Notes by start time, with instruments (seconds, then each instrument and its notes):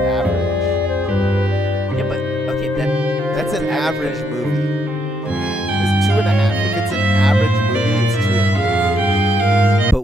Already playing: pipe organ C2 C4 G4 C5, cello C2, violin C5, flute D#5
0.21 pipe organ C4 F4 G#4, violin G#4
0.25 pipe organ F2, cello F2, flute D5
0.88 flute C5
1.05 cello G2, pipe organ G2 F4 G4, violin G4, flute B4
1.50 flute D5
1.89 cello C3, pipe organ C3 D#4 G4, violin D#4, flute C5
2.76 cello D3, pipe organ D3, violin G4
3.19 violin F4
3.60 pipe organ D#3, cello D#3, violin D#4
4.02 violin D4
4.44 pipe organ D3, cello D3, violin D#4
4.86 violin C4
5.23 pipe organ G#3 C4 F4
5.27 cello F2, pipe organ F2, violin G#5
5.68 pipe organ G2, cello G2, violin G5
6.10 pipe organ G#2, cello G#2, violin F5
6.31 violin C#5
6.51 cello F2, pipe organ F2, violin D#5
6.73 violin F5
6.88 pipe organ A#3 E4
6.92 pipe organ G2, cello G2, flute C5, violin E5
7.34 pipe organ A2, cello A2, violin C5
7.75 pipe organ A#2, cello A#2, flute A#4, violin D5
8.16 cello G2, pipe organ G2, violin E5
8.53 pipe organ C4 F4 G#4
8.57 pipe organ F2, cello F2, flute G#4, violin F5
8.99 pipe organ G2, cello G2, violin G5
9.40 pipe organ G#2, cello G#2, flute A#4, violin F5
9.81 pipe organ A#2, cello A#2, violin D#5